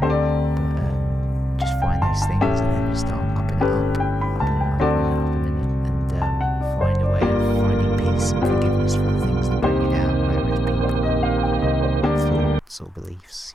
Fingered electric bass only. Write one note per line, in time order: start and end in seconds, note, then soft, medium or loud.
0.01 0.77 D2 medium
0.82 1.98 C2 medium
2.01 2.38 G1 medium
2.41 3.17 A1 medium
3.22 4.38 G1 medium
4.42 4.79 C#2 medium
4.82 5.58 D2 medium
5.62 6.78 C2 medium
6.82 7.19 F#1 medium
7.22 7.98 G1 medium
8.03 8.39 F1 medium
8.42 9.18 G1 medium
9.23 9.59 B1 medium
9.63 10.38 C2 medium
10.43 11.59 A#1 medium
11.63 11.99 C2 medium
12.03 12.59 D2 loud